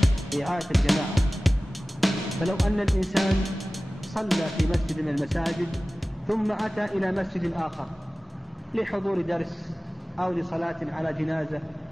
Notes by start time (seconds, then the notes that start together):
0.03 kick, closed hi-hat
0.18 closed hi-hat
0.32 closed hi-hat
0.46 closed hi-hat
0.61 closed hi-hat
0.75 kick, snare, closed hi-hat
0.89 snare, closed hi-hat
1.17 kick, closed hi-hat
1.32 closed hi-hat
1.46 kick, closed hi-hat
1.75 closed hi-hat
1.89 closed hi-hat
2.03 snare, closed hi-hat
2.17 snare
2.31 closed hi-hat
2.46 closed hi-hat
2.60 kick, closed hi-hat
2.88 kick, closed hi-hat
3.03 closed hi-hat
3.16 snare, closed hi-hat
3.31 kick
3.45 closed hi-hat
3.60 closed hi-hat
3.74 closed hi-hat
4.03 closed hi-hat
4.17 closed hi-hat
4.31 snare, closed hi-hat
4.46 snare
4.59 kick, closed hi-hat
4.74 kick, closed hi-hat
4.89 closed hi-hat
5.18 closed hi-hat
5.31 kick, closed hi-hat
5.46 snare, closed hi-hat
5.74 kick, closed hi-hat
5.89 closed hi-hat
6.03 kick, closed hi-hat
6.31 closed hi-hat
6.45 closed hi-hat
6.59 snare, closed hi-hat
6.74 snare
6.87 closed hi-hat
7.02 closed hi-hat
7.16 kick, closed hi-hat
7.45 kick, closed hi-hat
7.59 closed hi-hat
7.73 snare, closed hi-hat
7.87 kick
8.02 closed hi-hat
8.16 closed hi-hat
8.30 closed hi-hat
8.44 closed hi-hat
8.58 closed hi-hat
8.73 closed hi-hat
8.87 snare, closed hi-hat
9.01 closed hi-hat
9.15 kick, closed hi-hat
9.30 closed hi-hat
9.44 snare, closed hi-hat
9.58 snare, closed hi-hat
9.73 closed hi-hat
9.87 snare, closed hi-hat
10.00 snare, closed hi-hat
10.29 snare, closed hi-hat
10.44 snare, closed hi-hat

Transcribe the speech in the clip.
إعادة الجماعة. فلو أن الإنسان صلى في مسجد من المساجد ثم أتى إلى مسجد آخر لحضور درس أو لصلاة على جنازة